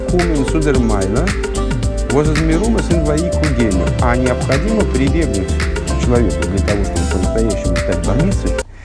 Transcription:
Already playing: A3 C4 D4 G4 B4 C5
0.08 G1, mid tom, shaker
0.20 A4, kick, clap, shaker
0.34 A3 C4 D4 G4 B4, shaker
0.48 G1 G4, cross-stick, shaker
0.62 shaker
0.73 A1 A3 C4 D4 G4 G#4, kick, shaker
0.83 A4
0.89 shaker
1.02 shaker
1.16 A1, shaker
1.29 kick, clap, shaker
1.43 cross-stick, shaker
1.54 G1 A3 B3 D4 G4 D5, shaker
1.61 C4
1.71 cross-stick, mid tom, shaker
1.83 A1, kick, shaker
1.98 shaker
2.10 cross-stick, shaker
2.25 A1, mid tom, shaker
2.37 G1, kick, clap, shaker
2.50 A3 C4 D4 G4 A4, shaker
2.64 A1, shaker
2.78 cross-stick, shaker
2.89 D2 D3 F3 G3 D4 E4 F4 G4 C5 E5, kick, shaker
3.06 shaker
3.18 D5, shaker
3.32 D2, shaker
3.45 kick, clap, shaker
3.60 cross-stick, shaker
3.70 C2 G3 D4 E4 F4 B4, shaker
3.80 C5
3.87 cross-stick, mid tom, shaker
3.99 D2 C5, kick, shaker
4.14 shaker
4.26 cross-stick, shaker
4.41 C2, mid tom, shaker
4.53 kick, clap, shaker
4.66 G3 D4 E4 F4 C5, shaker
4.80 C2 G4, cross-stick, shaker
4.94 shaker
5.05 D2 G3 D4 E4 F4 G4 A4, kick, shaker
5.22 shaker
5.34 shaker
5.48 D2, shaker
5.61 kick, clap, shaker
5.76 cross-stick, shaker
5.86 C2 G3 D4 E4 F4 C5, shaker
6.03 kick, cross-stick, mid tom, shaker
6.15 D2, kick, shaker
6.30 shaker
6.42 cross-stick, shaker
6.57 D2, shaker
6.69 C2, kick, clap, shaker
6.84 A4 F5, shaker
6.96 D2 B4 G5, open hi-hat, shaker
7.10 G4 E5, cross-stick, shaker
7.21 A1 A3 C4 D4 G4 B4 E5, kick, shaker
7.38 shaker
7.50 D5, shaker
7.65 A1, shaker
7.77 kick, clap, shaker
7.92 cross-stick, shaker
8.03 G1 A3 C4 D4 G4 A4, shaker
8.19 cross-stick, mid tom, shaker
8.31 A1 C5, kick, shaker
8.46 shaker
8.59 cross-stick

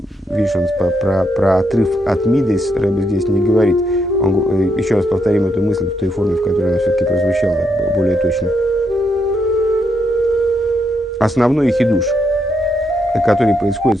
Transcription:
0.29 D5
0.78 C5
1.23 A#4
1.71 G4
2.16 A4
2.65 G4
3.14 F4
4.10 G4
4.64 A4
5.18 A#4
6.15 G#4
6.60 C5
7.07 D#5
7.53 D5
7.98 C5
8.44 A#4
8.88 G4
9.34 A4
9.82 A#4
11.66 C5
12.07 D5
12.50 D#5
12.90 F5
13.80 G5

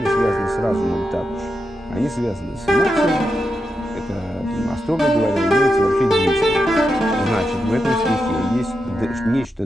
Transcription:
Already playing: A3 A#3
0.05 A#2 G4
0.67 A3
1.29 A#3
1.90 A#3
2.53 A#2
2.68 G4
2.85 E4
2.96 D4
3.08 B3
3.15 A3
3.20 A#3
3.78 A#3
4.42 A#3
4.54 A3
4.99 D4
5.15 A#3
5.36 E4
5.51 G4
5.74 A#3
6.11 A4
6.27 G4
6.35 A#2
6.42 A4
6.55 G4
6.67 E4
6.76 D4
6.88 B3
6.98 A3
7.12 B3
7.26 A#3
7.61 A#3
7.85 A3
8.05 B3
8.23 A#3
8.84 A#2

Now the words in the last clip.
ли связаны с разумом так уж. Они связаны с эмоциями, это, а строго говоря, является вообще действием. Значит, в этом стихе есть нечто